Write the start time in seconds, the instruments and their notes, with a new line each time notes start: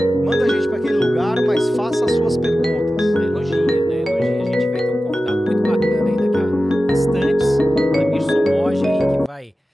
Already playing: upright piano F#2
0.00 marimba A#4
0.14 upright piano C#3
0.30 upright piano A#3, marimba G#4
0.47 upright piano C#4, marimba F#4
0.67 upright piano A#3
0.84 upright piano C#4, marimba G#4
1.00 upright piano B2, marimba F#4
1.20 upright piano F#3
1.36 upright piano B3, marimba G#4
1.46 marimba G#4
1.54 upright piano D#4, marimba F#4
1.74 upright piano B3
1.90 upright piano D#4, marimba G#4
2.06 upright piano E2, marimba A#4
2.27 upright piano B2
2.43 upright piano E3, marimba G#4
2.59 upright piano B3
2.64 marimba B4
2.79 upright piano E3
2.97 upright piano G#3, marimba G#4
3.14 upright piano F#2, marimba F#4
3.33 upright piano C#3
3.50 upright piano E3, marimba G#4
3.67 upright piano C#4, marimba A#4
3.86 upright piano E3
4.04 upright piano A#3, marimba C#5
4.19 upright piano B2, marimba B4
4.40 upright piano F#3
4.47 marimba C#5
4.53 upright piano B3, marimba B4
4.74 upright piano F#4, marimba A#4
4.79 marimba B4
4.93 upright piano B3
5.09 upright piano D#4
5.14 marimba F#4
5.27 upright piano G#2, marimba F#4
5.46 upright piano F#3 G#3 B3, marimba G#4
5.64 upright piano F#3 G#3 B3, marimba A#4
5.79 upright piano D#2, marimba B4
6.00 upright piano F#3 G#3 B3
6.17 upright piano F#3 G#3 B3, marimba G#4
6.34 upright piano F#2, marimba F#4
6.52 upright piano F#3 A#3 C#4
6.70 upright piano F#3 A#3 C#4, marimba G#4
6.88 upright piano C#2, marimba A#4
7.07 upright piano F#3 A#3 C#4
7.22 upright piano F#3 A#3 C#4, marimba G#4
7.40 upright piano C#2, marimba G#4
7.59 upright piano E3 C#4 D#4, marimba A#4
7.75 upright piano E3 C#4 D#4, marimba B4
7.92 upright piano G#1, marimba C#5
8.12 upright piano E3 C#4 D#4
8.29 upright piano E3 C#4 D#4, marimba G#4
8.45 upright piano F#2, marimba C#5
8.65 upright piano F#3 A#3 C#4
8.80 upright piano F#3 A#3 C#4
8.84 marimba D#5
8.99 upright piano C#2, marimba C#5
9.19 upright piano F#3 A#3 C#4